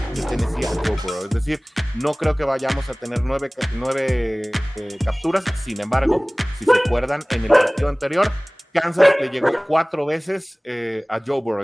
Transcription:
Already playing: F#1
0.14 open hi-hat, shaker
0.22 closed hi-hat
0.29 snare, closed hi-hat
0.39 A1, kick, closed hi-hat, shaker
0.62 snare, open hi-hat, shaker
0.75 closed hi-hat
0.85 G#1, kick, clap, closed hi-hat, shaker
0.98 snare, high woodblock, shaker
1.08 open hi-hat, high woodblock
1.21 closed hi-hat, shaker
1.31 kick, closed hi-hat
1.54 closed hi-hat
1.67 closed hi-hat
1.77 kick, clap, closed hi-hat
2.01 closed hi-hat
2.07 closed hi-hat
2.13 closed hi-hat
2.24 kick, closed hi-hat
2.59 closed hi-hat
2.70 kick, clap, closed hi-hat
2.93 closed hi-hat
3.05 closed hi-hat
3.16 kick, closed hi-hat
3.39 closed hi-hat
3.52 closed hi-hat
3.62 kick, clap, closed hi-hat
3.85 closed hi-hat
3.91 closed hi-hat
3.98 closed hi-hat
4.08 kick, closed hi-hat
4.44 closed hi-hat
4.54 kick, clap, closed hi-hat
4.78 closed hi-hat
4.90 closed hi-hat
5.01 kick, closed hi-hat
5.24 closed hi-hat
5.36 closed hi-hat
5.47 kick, clap, closed hi-hat
5.70 closed hi-hat
5.76 closed hi-hat
5.82 closed hi-hat
5.93 kick, closed hi-hat
6.29 closed hi-hat
6.39 kick, clap, closed hi-hat
6.62 closed hi-hat
6.75 closed hi-hat
6.85 kick, closed hi-hat
7.08 closed hi-hat
7.21 closed hi-hat
7.31 kick, clap, closed hi-hat
7.54 closed hi-hat
7.61 closed hi-hat
7.67 closed hi-hat
7.77 kick, closed hi-hat
8.01 closed hi-hat
8.13 closed hi-hat
8.24 kick, clap, closed hi-hat
8.47 closed hi-hat
8.59 closed hi-hat

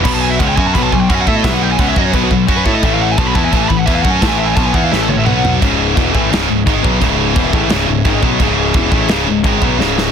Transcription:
0.04 B1 B2 F#3 B3 F#4 C#5 B5, kick, china, crash
0.13 A5
0.21 G#5
0.30 E5
0.39 C#2 C#3 G#3 C#4 F#5, kick, china
0.48 G5
0.56 F#2 F#3 C#4 F#4 G#5, kick
0.66 A5
0.74 B1 B2 F#3 B5, kick, china
0.78 B3
0.83 A5
0.92 B1 B2 F#3 G#5, kick
1.00 G5
1.09 F#2 F#3 C#4 F#4 F#5, kick, china
1.15 G#5
1.21 F#5
1.26 A2 A3 E4 A4 E5, kick
1.37 D#5
1.44 B1 B2 F#3 B3 E5, kick, snare, china
1.54 F#5
1.63 G5
1.71 G#5
1.79 C#2 C#3 G#3 C#4 F#5, kick, china
1.88 E5
1.96 F#2 F#3 C#4 F#4 D#5, kick
2.05 C#5
2.13 B1 B2 F#3 B3 B4, kick, china
2.23 F#4
2.31 B1 B2 F#3, kick
2.47 F#2 F#3 C#4 F#4, kick, china
2.57 B4
2.65 A2 A3 E4 A4 C#5, kick
2.73 D#5
2.83 A1 A2 E3 A3 E4 B4 E5 A5, kick, china
2.94 F5
3.02 F#5
3.12 G#5
3.18 B1 B2 F#3 B3 A5, kick, china
3.27 B5
3.35 E2 E3 B3 E4 A5, kick
3.45 G#5
3.51 A1 A2 E3 A3 A5, kick, china
3.58 G#5
3.64 A5
3.68 A1 A2 E3 B5, kick
3.77 F#5
3.86 E2 E3 B3 E4 E5, kick, china
3.95 F5
4.02 F#2 F#3 C#4 F#4 F#5, kick
4.10 G#5
4.21 A1 A2 E3 A3 A5, kick, snare, china
4.28 G#5
4.38 E5
4.46 G#5
4.56 B1 B2 F#3 B3 A5, kick, china
4.65 G#5
4.74 E2 E3 B3 E4 F#5, kick
4.84 F5
4.91 A1 A2 E3 A3 E5, snare
5.00 A4
5.08 A1 A2 E3 C#5, high tom
5.17 E5
5.26 B1 B2 F#3 B3 F#4 C#5 F#5 B5, mid tom
5.45 floor tom
5.61 C#1 C#2 G#2 C#3 C#4 G#4 D#5 E5, kick, china
5.95 E1 E2 B2 E3, kick, china
6.12 A1 A2 E3 A3, kick
6.31 C#1 C#2 G#2 C#3, snare, china
6.48 C#1 C#2 G#2
6.66 G#1 G#2 D#3 G#3, kick, china
6.83 B1 B2 F#3 B3, kick
7.00 C#1 C#2 G#2 C#3, kick, china
7.35 E1 E2 B2 E3, kick, china
7.53 A1 A2 E3 A3, kick
7.69 C#1 C#2 G#2 C#3, snare, china
7.88 C#1 C#2 G#2
8.05 G#1 G#2 D#3 G#3, kick, china
8.23 B1 B2 F#3 B3, kick
8.40 C#1 C#2 G#2 C#3, kick, china
8.74 E1 E2 B2 E3, kick, china
8.92 A1 A2 E3 A3, kick
9.08 C#1 C#2 G#2 C#3, snare, china
9.26 C#1 C#2 G#2
9.43 G#1 G#2 D#3 G#3, kick, china
9.60 B1 B2 F#3 B3, kick
9.79 C#1 C#2 G#2 C#3, snare
9.98 snare

